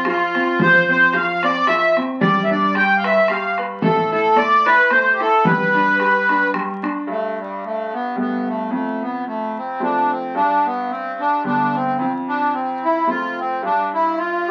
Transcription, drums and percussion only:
0.05 bodhran medium
0.35 bodhran medium
0.60 bodhran medium
1.13 bodhran medium
1.43 bodhran medium
1.67 bodhran medium
1.97 bodhran medium
2.21 bodhran medium
2.75 bodhran medium
3.04 bodhran medium
3.28 bodhran medium
3.58 bodhran medium
3.82 bodhran medium
4.37 bodhran medium
4.66 bodhran medium
4.90 bodhran medium
5.20 bodhran medium
5.45 bodhran medium
6.00 bodhran medium
6.29 bodhran medium
6.54 bodhran medium
6.84 bodhran medium

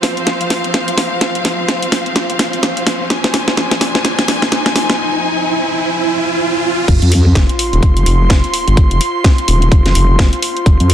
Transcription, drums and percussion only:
0.03 snare medium
0.03 open hi-hat loud
0.17 closed hi-hat soft
0.27 snare medium
0.27 closed hi-hat medium
0.41 closed hi-hat soft
0.50 snare medium
0.50 open hi-hat loud
0.64 closed hi-hat soft
0.74 snare medium
0.74 closed hi-hat medium
0.88 closed hi-hat soft
0.98 snare medium
0.98 open hi-hat loud
1.21 snare medium
1.21 closed hi-hat medium
1.35 closed hi-hat medium
1.45 snare medium
1.45 open hi-hat loud
1.68 snare medium
1.68 closed hi-hat medium
1.83 closed hi-hat soft
1.92 snare medium
1.92 open hi-hat loud
2.06 closed hi-hat soft
2.16 snare medium
2.16 closed hi-hat medium
2.30 closed hi-hat medium
2.39 snare medium
2.39 open hi-hat loud
2.53 closed hi-hat soft
2.63 snare medium
2.63 closed hi-hat medium
2.77 closed hi-hat medium
2.87 snare medium
2.87 open hi-hat loud
3.10 snare medium
3.10 closed hi-hat medium
3.24 snare medium
3.24 closed hi-hat medium
3.34 snare medium
3.34 open hi-hat loud
3.48 snare medium
3.57 snare medium
3.57 closed hi-hat medium
3.71 snare medium
3.71 closed hi-hat medium
3.81 snare loud
3.81 open hi-hat loud
3.95 snare medium
3.95 closed hi-hat soft
4.05 snare medium
4.05 closed hi-hat medium
4.19 snare medium
4.19 closed hi-hat medium
4.28 snare loud
4.28 open hi-hat loud
4.42 snare medium
4.42 closed hi-hat soft
4.52 snare loud
4.52 closed hi-hat medium
4.66 snare medium
4.66 closed hi-hat medium
4.76 snare loud
4.76 open hi-hat loud
4.90 snare medium
6.88 kick loud
6.88 closed hi-hat medium
6.88 crash loud
7.02 closed hi-hat medium
7.12 open hi-hat loud
7.35 kick loud
7.35 snare loud
7.35 closed hi-hat medium
7.49 closed hi-hat medium
7.59 open hi-hat loud
7.73 closed hi-hat soft
7.83 kick loud
7.83 closed hi-hat medium
7.97 closed hi-hat medium
8.06 open hi-hat loud
8.30 kick loud
8.30 snare loud
8.30 closed hi-hat medium
8.44 closed hi-hat medium
8.54 open hi-hat loud
8.68 closed hi-hat soft
8.77 kick loud
8.77 closed hi-hat medium
8.91 closed hi-hat medium
9.01 open hi-hat loud
9.24 kick loud
9.24 snare loud
9.24 closed hi-hat medium
9.38 closed hi-hat medium
9.48 open hi-hat loud
9.62 closed hi-hat soft
9.72 kick loud
9.72 closed hi-hat medium
9.86 snare soft
9.86 closed hi-hat medium
9.95 open hi-hat loud
10.19 kick loud
10.19 snare loud
10.19 closed hi-hat medium
10.33 closed hi-hat medium
10.42 open hi-hat loud
10.57 closed hi-hat soft
10.66 kick loud
10.66 closed hi-hat medium
10.80 closed hi-hat medium
10.90 open hi-hat loud

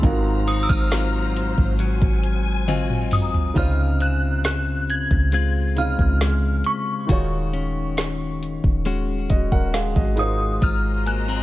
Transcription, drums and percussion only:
0.03 kick loud
0.03 closed hi-hat medium
0.48 closed hi-hat medium
0.70 kick loud
0.91 snare loud
0.91 closed hi-hat medium
1.37 closed hi-hat medium
1.58 kick medium
1.79 closed hi-hat medium
2.02 kick loud
2.23 closed hi-hat medium
2.68 closed hi-hat medium
2.68 high tom medium
2.90 mid tom medium
3.11 mid tom loud
3.11 open hi-hat medium
3.34 floor tom medium
3.56 kick loud
3.56 closed hi-hat medium
4.00 closed hi-hat medium
4.44 snare loud
4.44 closed hi-hat medium
4.90 closed hi-hat medium
5.11 kick medium
5.32 closed hi-hat medium
5.77 closed hi-hat medium
5.99 kick medium
6.21 snare loud
6.21 closed hi-hat medium
6.64 closed hi-hat medium
7.09 kick loud
7.09 closed hi-hat medium
7.53 closed hi-hat medium
7.97 snare loud
7.97 closed hi-hat medium
8.43 closed hi-hat medium
8.64 kick medium
8.85 closed hi-hat medium
9.30 kick medium
9.30 closed hi-hat medium
9.52 kick medium
9.74 snare loud
9.74 closed hi-hat medium
9.96 kick medium
10.17 closed hi-hat medium
10.62 kick loud
10.62 closed hi-hat medium
11.07 closed hi-hat medium

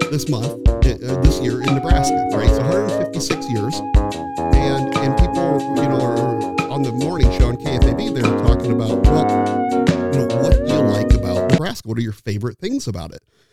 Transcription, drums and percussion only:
0.01 finger snap medium
0.01 cross-stick medium
0.01 closed hi-hat medium
0.01 shaker medium
0.26 closed hi-hat soft
0.26 shaker soft
0.41 closed hi-hat medium
0.41 shaker soft
0.66 kick medium
0.66 closed hi-hat soft
0.66 shaker soft
0.82 kick medium
0.82 closed hi-hat medium
0.82 shaker soft
1.08 closed hi-hat soft
1.08 shaker soft
1.24 kick medium
1.24 closed hi-hat medium
1.24 shaker soft
1.48 closed hi-hat soft
1.48 shaker soft
1.64 finger snap medium
1.64 cross-stick loud
1.64 closed hi-hat medium
1.64 shaker medium
1.89 kick medium
1.89 closed hi-hat soft
1.89 shaker soft
2.05 closed hi-hat medium
2.05 shaker soft
2.30 closed hi-hat soft
2.30 shaker soft
2.47 kick medium
2.47 closed hi-hat medium
2.47 shaker medium
2.72 closed hi-hat soft
2.72 shaker soft
2.89 closed hi-hat medium
2.89 shaker soft
3.13 closed hi-hat soft
3.13 shaker soft
3.30 finger snap medium
3.30 cross-stick medium
3.30 closed hi-hat medium
3.30 shaker medium
3.55 cross-stick soft
3.55 closed hi-hat soft
3.55 shaker soft
3.70 closed hi-hat medium
3.70 shaker soft
3.94 kick medium
3.94 closed hi-hat soft
3.94 shaker soft
4.11 closed hi-hat medium
4.11 shaker soft
4.36 closed hi-hat soft
4.36 shaker soft
4.51 kick medium
4.51 closed hi-hat medium
4.51 shaker soft
4.77 closed hi-hat soft
4.77 shaker soft
4.92 finger snap medium
4.92 cross-stick medium
4.92 closed hi-hat medium
4.92 shaker medium
5.17 kick medium
5.17 closed hi-hat soft
5.17 shaker soft
5.33 closed hi-hat medium
5.33 shaker soft
5.58 closed hi-hat soft
5.58 shaker soft
5.76 closed hi-hat medium
5.76 shaker medium
6.00 closed hi-hat soft
6.00 shaker soft
6.16 closed hi-hat soft
6.16 shaker soft
6.41 closed hi-hat soft
6.41 shaker soft
6.58 finger snap medium
6.58 cross-stick loud
6.58 closed hi-hat medium
6.58 shaker medium
6.83 closed hi-hat soft
6.83 shaker soft
6.98 closed hi-hat medium
6.98 shaker soft
7.23 kick medium
7.23 cross-stick soft
7.23 closed hi-hat soft
7.23 shaker soft
7.39 kick medium
7.39 closed hi-hat medium
7.39 shaker soft
7.64 closed hi-hat soft
7.64 shaker soft
7.80 kick medium
7.80 closed hi-hat medium
7.80 shaker soft
8.05 closed hi-hat soft
8.05 shaker soft
8.20 finger snap medium
8.20 closed hi-hat medium
8.20 shaker medium
8.25 cross-stick loud
8.46 kick medium
8.46 closed hi-hat soft
8.46 shaker soft
8.61 closed hi-hat medium
8.61 shaker soft
8.86 closed hi-hat soft
8.86 shaker soft
9.04 kick medium
9.04 closed hi-hat medium
9.04 shaker medium
9.29 closed hi-hat soft
9.29 shaker soft
9.46 closed hi-hat medium
9.70 closed hi-hat soft
9.70 shaker soft
9.87 finger snap medium
9.87 snare loud
9.87 closed hi-hat medium
9.87 shaker medium
9.89 finger snap medium
10.12 closed hi-hat soft
10.12 shaker soft
10.30 closed hi-hat medium
10.52 kick medium
10.52 closed hi-hat soft
10.52 shaker soft
10.69 closed hi-hat medium
10.69 shaker soft
10.93 closed hi-hat soft
10.93 shaker soft
11.09 kick medium
11.09 closed hi-hat medium
11.09 shaker soft
11.34 closed hi-hat soft
11.34 shaker soft
11.50 finger snap medium
11.50 snare loud
11.50 closed hi-hat medium
11.50 shaker medium
11.54 finger snap medium

